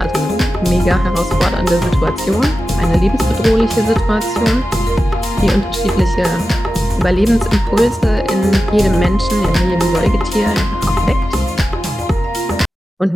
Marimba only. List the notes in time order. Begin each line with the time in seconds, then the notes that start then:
0.04 C5
0.15 C4
0.29 G#4
0.55 D#5
0.66 C4
0.80 F4
0.91 C4
1.05 C5
1.31 C5
1.42 C4
1.56 C5
1.67 F4
1.93 C4
2.18 C5
2.43 C4
2.58 F4
2.83 F5
2.94 C4
3.20 C5
3.60 F4
3.85 F5
3.96 A#4
4.11 F5
4.21 F4
4.36 D5
4.61 G#5
4.72 F4
4.87 A#4
4.98 F4
5.12 F5
5.38 F5
5.49 F4
5.63 F5
5.74 A#4
5.99 F4
6.25 F5
6.50 F4
6.65 A#4
6.90 A#5
7.01 F4
7.26 F5
7.67 A#4
7.92 A#5
8.03 F4
8.17 C5
8.28 C4
8.43 G#4
8.68 D#5
8.79 C4
8.94 F4
9.05 C4
9.19 C5
9.45 C5
9.56 C4
9.70 C5
9.81 F4
10.06 C4
10.32 C5
10.57 C4
10.72 F4
10.97 F5
11.08 C4
11.33 C5
11.73 F4
11.99 F5
12.09 A#4
12.24 F5
12.35 F4
12.49 D5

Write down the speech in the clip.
also eine mega herausfordernde mhm. Situation, eine lebensbedrohliche mhm. Situation, die unterschiedliche Überlebensimpulse in jedem Menschen, in jedem Säugetier einfach auch weckt. Und